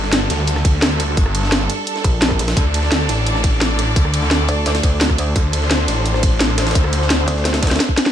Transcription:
Already playing: detuned saw bass G1, string section G3 D4 A4
0.04 snare
0.12 snare, closed hi-hat
0.30 detuned saw bass D2, snare, closed hi-hat, ride bell
0.47 closed hi-hat
0.56 cross-stick, snare
0.65 kick, closed hi-hat, ride bell
0.82 snare, closed hi-hat
1.00 cross-stick, closed hi-hat, ride bell
1.17 detuned saw bass G1, kick, closed hi-hat
1.26 cross-stick
1.35 closed hi-hat, ride bell
1.43 snare
1.52 snare, closed hi-hat
1.70 closed hi-hat, ride bell
1.87 closed hi-hat
1.96 snare
2.04 wobble bass A#1, kick, closed hi-hat, ride bell
2.22 snare, closed hi-hat
2.31 kick, cross-stick
2.39 wobble bass A#1, snare, closed hi-hat, ride bell
2.48 snare, closed hi-hat
2.57 detuned saw bass D2, string section D4 D5, kick, closed hi-hat
2.74 closed hi-hat, ride bell
2.83 snare
2.92 snare, closed hi-hat
3.09 detuned saw bass A1, snare, closed hi-hat, ride bell
3.26 closed hi-hat
3.35 cross-stick, snare
3.44 kick, closed hi-hat, ride bell
3.61 snare, closed hi-hat
3.79 cross-stick, closed hi-hat, ride bell
3.96 detuned saw bass D2, kick, closed hi-hat
4.05 cross-stick
4.14 closed hi-hat, ride bell
4.22 snare
4.31 snare, closed hi-hat
4.49 wobble bass D2, closed hi-hat, ride bell
4.66 snare, closed hi-hat
4.75 snare, closed hi-hat
4.83 wobble bass D2, kick, closed hi-hat, ride bell
5.01 snare, closed hi-hat
5.10 kick, cross-stick
5.18 closed hi-hat, ride bell
5.36 detuned saw bass D2, string section C5, kick, closed hi-hat
5.53 closed hi-hat, ride bell
5.62 snare
5.71 snare, closed hi-hat
5.88 detuned saw bass A1, snare, closed hi-hat, ride bell
6.06 closed hi-hat
6.14 cross-stick, snare
6.23 kick, closed hi-hat, ride bell
6.40 snare, closed hi-hat
6.58 cross-stick, snare, closed hi-hat, ride bell
6.67 snare, closed hi-hat
6.71 snare, closed hi-hat
6.75 detuned saw bass D2, kick, closed hi-hat
6.84 cross-stick
6.93 closed hi-hat, ride bell
7.02 snare
7.10 snare, closed hi-hat
7.28 wobble bass D2, snare, closed hi-hat, ride bell
7.36 snare
7.45 snare, closed hi-hat
7.54 snare, closed hi-hat
7.63 kick, snare, closed hi-hat, ride bell
7.67 snare, closed hi-hat
7.71 snare, closed hi-hat
7.76 snare, closed hi-hat
7.80 snare, closed hi-hat
7.89 kick
7.97 snare, closed hi-hat, ride bell
8.06 snare

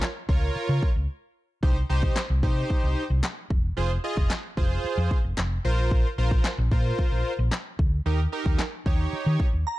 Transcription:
0.01 snare, clap
0.29 fingered electric bass C#2, analog polysynth F4 A#4 C#5, kick
0.56 muted fingered electric bass stroke
0.69 fingered electric bass C#3
0.83 kick
0.96 fingered electric bass C#2
1.63 fingered electric bass C2, analog polysynth D#4 G4 C5, kick
1.89 fingered electric bass C2, analog polysynth D#4 G4 C5
2.03 kick
2.16 snare, clap
2.30 fingered electric bass C2
2.43 fingered electric bass C3, analog polysynth D#4 G4 C5, kick
2.70 kick
2.83 fingered electric bass C2
3.10 fingered electric bass C2
3.23 snare, clap
3.50 fingered electric bass E1, kick
3.77 fingered electric bass F1, analog polysynth F4 G#4 C5
4.04 analog polysynth F4 G#4 D#5
4.17 fingered electric bass F1, kick
4.30 snare, clap
4.57 fingered electric bass F1, analog polysynth F4 G#4 C5, kick
4.84 muted fingered electric bass stroke
4.98 fingered electric bass F2
5.11 kick
5.24 fingered electric bass F1
5.37 fingered electric bass F1, snare, clap
5.65 fingered electric bass A#1, analog polysynth F4 A#4 C5
5.91 kick
6.18 fingered electric bass A#1, analog polysynth F4 A#4 C5
6.31 kick
6.44 snare, clap
6.58 fingered electric bass A#1
6.71 fingered electric bass A#2, analog polysynth F4 A#4 C5, kick
6.99 kick
7.12 fingered electric bass A#1
7.39 fingered electric bass A#1
7.51 snare, clap
7.79 fingered electric bass D2, kick
8.06 fingered electric bass D#2, analog polysynth D#4 G4 A#4
8.32 analog polysynth D#4 G4 A#4
8.46 fingered electric bass D#2, kick
8.59 snare, clap
8.86 fingered electric bass D#2, analog polysynth D#4 G4 C#5, kick
9.13 muted fingered electric bass stroke
9.26 fingered electric bass D#3
9.40 kick
9.53 fingered electric bass D#2
9.67 synth bell A#5

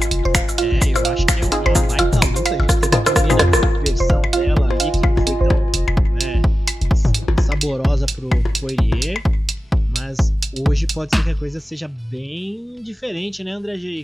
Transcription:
Already playing: ambient pad F4 D#5 G#5
0.02 percussion blips, shaker
0.11 sub bass F1, closed hi-hat
0.25 sub bass F1, synth arpeggio sound C5
0.35 synth arpeggio sound F5, finger snap, kick, shaker
0.49 percussion blips, shaker
0.58 synth arpeggio sound F4, closed hi-hat
0.72 sub bass G#1
0.82 kick, percussion blips, shaker
0.96 synth arpeggio sound C5, percussion blips, shaker
1.05 synth arpeggio sound F5, closed hi-hat
1.19 sub bass F1
1.28 synth arpeggio sound F4, finger snap, kick, shaker
1.42 sub bass F1, kick, percussion blips, shaker
1.52 synth stab C4 D#4 F4 G#4, closed hi-hat, percussion blips
1.66 sub bass G#1, synth arpeggio sound C5, percussion blips
1.75 synth stab C4 D#4 F4 G#4, synth arpeggio sound F5, kick, percussion blips, shaker
1.89 shaker
1.99 sub bass F1, synth arpeggio sound F4, closed hi-hat, percussion blips
2.13 sub bass F1, mid tom, shaker
2.22 finger snap, kick, shaker
2.36 synth arpeggio sound C5, shaker
2.46 synth arpeggio sound F5, closed hi-hat, percussion blips
2.59 sub bass G#1, percussion blips
2.69 synth arpeggio sound F4, kick, cross-stick, shaker
2.83 cross-stick, shaker
2.92 synth stab C4 D#4 F4 G#4, cross-stick, closed hi-hat, mid tom, percussion blips
3.06 synth arpeggio sound C5, cross-stick, percussion blips, shaker
3.16 synth arpeggio sound F5, kick, cross-stick, shaker
3.30 synth stab C4 D#4 F4 G#4, mid tom, percussion blips, shaker
3.39 sub bass F2, synth arpeggio sound F4, cross-stick, closed hi-hat
3.53 sub bass F1, cross-stick, percussion blips, shaker
3.63 synth arpeggio sound F4, ambient pad F4, kick, percussion blips
3.75 ambient pad D#5
3.86 sub bass F1, closed hi-hat
4.00 sub bass F1, synth arpeggio sound C5
4.09 synth arpeggio sound F5, ambient pad G#5, kick
4.24 percussion blips
4.33 synth arpeggio sound F4, closed hi-hat
4.47 sub bass G#1
4.57 kick
4.70 synth arpeggio sound C5, percussion blips
4.80 synth arpeggio sound F5, closed hi-hat
4.94 sub bass F1, closed hi-hat
5.03 synth arpeggio sound F4, kick, percussion blips
5.17 sub bass F1, kick, percussion blips
5.27 synth stab C4 D#4 F4 G#4, closed hi-hat
5.41 sub bass G#1, synth arpeggio sound C5
5.50 kick, percussion blips
5.74 sub bass F1, closed hi-hat
5.88 sub bass F1, percussion blips
5.97 kick
6.21 closed hi-hat
6.35 sub bass G#1
6.44 kick
6.67 closed hi-hat, percussion blips
6.81 sub bass F1, closed hi-hat
6.91 kick
7.05 sub bass F1, mid tom
7.14 closed hi-hat
7.28 sub bass G#1, percussion blips
7.38 kick, percussion blips
7.52 percussion blips
7.61 closed hi-hat
7.85 kick
8.08 closed hi-hat
8.32 kick, percussion blips
8.45 percussion blips
8.55 closed hi-hat
8.69 closed hi-hat
8.78 kick
8.92 kick, percussion blips
9.02 closed hi-hat
9.16 percussion blips
9.25 kick
9.49 closed hi-hat
9.72 kick
9.96 closed hi-hat
10.19 kick
10.42 closed hi-hat
10.56 closed hi-hat
10.66 kick
10.89 closed hi-hat
11.13 kick, snare

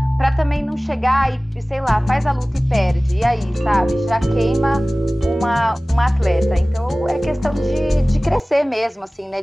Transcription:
Already playing: upright bass C2, vibraphone A5
0.56 upright bass D2
1.22 upright bass A1
1.87 upright bass A#1, maracas
2.07 high conga, maracas
2.21 maracas
2.41 maracas
2.55 upright bass C2, maracas
2.74 high conga, maracas
2.89 low conga, maracas
3.09 maracas
3.22 upright bass A#1, maracas
3.41 high conga, maracas
3.54 vibraphone C#4 F4 A4 C5, maracas
3.61 vibraphone D4
3.74 high conga, maracas
3.88 upright bass G#1, maracas
4.08 maracas
4.21 upright bass A1, vibraphone E4 G4 A#4 C#5, low conga, maracas
4.41 maracas
4.54 maracas
4.74 high conga, maracas
4.88 maracas
5.08 maracas
5.21 upright bass E2, vibraphone E4 G4 A#4 C#5, maracas
5.41 high conga, maracas
5.56 low conga, maracas
5.76 maracas
5.89 upright bass C#2, maracas
6.07 high conga, maracas
6.22 vibraphone F#4 A4 A#4 C5, maracas
6.42 high conga, maracas
6.56 upright bass D2, maracas
6.75 maracas
6.89 vibraphone F4 A4 A#4 C5, low conga, maracas
7.08 maracas
7.22 upright bass G1, maracas
7.43 high conga, maracas
7.55 vibraphone F4 A4 A#4 C5, maracas
7.76 maracas
7.89 upright bass F1, maracas
8.08 high conga, maracas
8.22 upright bass G1, low conga, maracas

